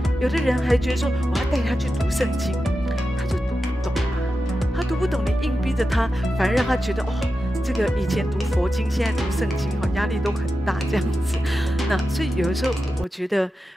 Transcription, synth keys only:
X:1
M:4/4
L:1/8
Q:"Swing 16ths" 1/4=92
K:C#phr
V:1 name="Synth keys"
B2 z c3 e2 | d c3 B3 c | d2 z e3 c2 | B G B2 G4- |
G6 z2 |]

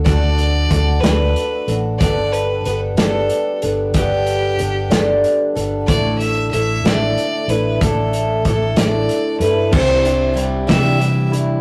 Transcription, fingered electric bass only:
X:1
M:6/8
L:1/8
Q:3/8=62
K:Glyd
V:1 name="Fingered electric bass" clef=bass
D,,2 D,, D,, z A,,, | G,,,2 G,,, G,,, z G,,, | G,,,2 G,,, G,,, z G,,, | A,,,2 A,,, A,,, z A,,, |
A,,,2 A,,, A,,, z G,, | =C,,3 =C,3 |]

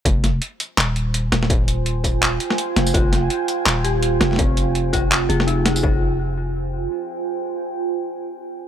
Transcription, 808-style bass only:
X:1
M:4/4
L:1/8
Q:"Swing 16ths" 1/4=166
K:Fm
V:1 name="808-style bass" clef=bass
F,,,2 z2 E,,,3 E,,,- | E,,,4- E,,, z2 F,,, | F,,,2 z2 E,,,3 F,,,- | F,,,4- F,,, F,,,3 |
F,,,6 z2 | z8 |]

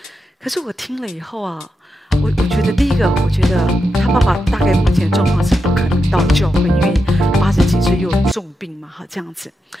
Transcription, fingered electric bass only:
X:1
M:4/4
L:1/16
Q:1/4=115
K:Gm
V:1 name="Fingered electric bass" clef=bass
z16 | G,,,2 z D,, z2 G,,,2 G,,,3 B,,,2 z C,,2 | G,,, z2 G,,,3 G,,2 G,,,2 z F,,,3 G,,,2 | G,,,2 z D,, z2 G,,,2 G,,,3 B,,,2 z C,,2 |]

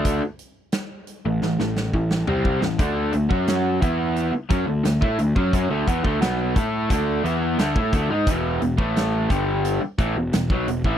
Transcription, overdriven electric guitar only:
X:1
M:4/4
L:1/16
Q:1/4=88
K:Dlyd
V:1 name="Overdriven electric guitar" clef=bass
[D,A,D] z6 [A,,E,] [A,,E,] [A,,E,]2 [A,,E,]2 [=C,=G,=C]2 [A,,E,] | [D,A,D]2 [D,A,] [F,CF]3 [E,B,E]3 z [F,C] [D,A,] [D,A,] [A,E] [D,A,] [F,C] | [F,C] [D,A,] [E,B,] [D,A,] [B,,F,B,]2 [A,EA]2 [D,A,D]2 [E,B,E]2 [D,A,] [A,E] [D,A,] [G,^D] | [E,,B,,E,]2 [E,,B,,] [A,,E,A,]3 [=G,,D,=G,]3 z [A,,E,] [E,,B,,] [E,,B,,] [B,,F,] [E,,B,,] [A,,E,] |]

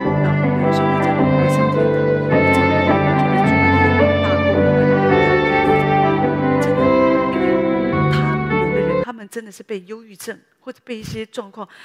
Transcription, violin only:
X:1
M:6/8
L:1/8
Q:3/8=107
K:G
V:1 name="Violin"
z3 G3 | c3 B3 | A3 G3 | A3 d3 |
B3 A3 | G3 B3 | c3 E3 | F3 A B c |]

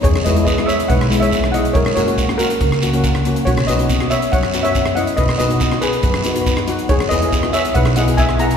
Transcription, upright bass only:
X:1
M:4/4
L:1/16
Q:1/4=140
K:B
V:1 name="Upright bass" clef=bass
E,, z E,,2 z4 B,,,8 | F,, z F,,2 z4 C,,8 | B,,, z B,,,2 z4 F,,8 | B,,, z B,,,2 z4 F,,8 |
E,, z E,,2 z4 B,,,8 |]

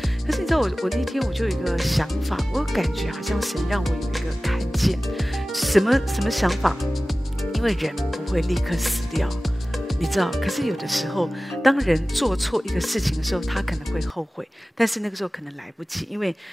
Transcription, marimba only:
X:1
M:4/4
L:1/8
Q:1/4=102
K:Gm
V:1 name="Marimba"
z [B,DGAB] z [B,DGAB] z [CDEGc] z [CDEGd] | z [B,DGAB] z [B,DGAB] z [B,DFBd] z [B,DFBc] | z [DGABd] z [DGABc] z [DEGcd] z [DEGcd] | z [DGABd] z [DGABf] z [B,DFBd] z [B,DFBd] |
z [DGABd] z [DGABd] z [DEGcd] z [DEGcf] | z [B,DGA] z [B,DGA] z [B,DFB] z [B,DFA] |]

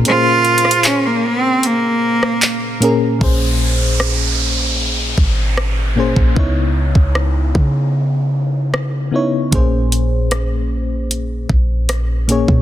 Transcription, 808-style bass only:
X:1
M:4/4
L:1/16
Q:1/4=76
K:Bbm
V:1 name="808-style bass" clef=bass
z16 | B,,,8- B,,,2 A,,,4- A,,, B,,, | D,,3 D,,3 D,8- D,2 | B,,,8- B,,,2 B,,,4- B,,, B,, |]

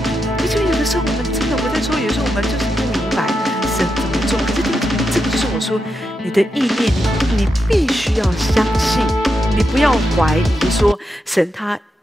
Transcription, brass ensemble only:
X:1
M:4/4
L:1/16
Q:1/4=176
K:Aphr
V:1 name="Brass ensemble"
z2 [A,EA]8 [A,EA] z4 z | z2 [A,EA] z12 z | z2 [A,EA]12- [A,EA] [A,EA] | z2 [A,EA] z12 z |
z16 | z2 [A,EA] z12 z | z2 [A,EA]12- [A,EA] [A,EA] | z2 [A,EA] z12 z |]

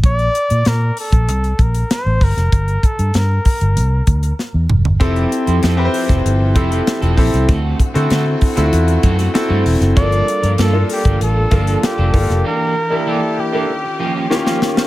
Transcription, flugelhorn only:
X:1
M:4/4
L:1/8
Q:1/4=97
K:Gdor
V:1 name="Flugelhorn"
d2 B A2 B c B- | B A B4 z2 | z8 | z8 |
d2 A G A2 G2 | B2 A G4 z |]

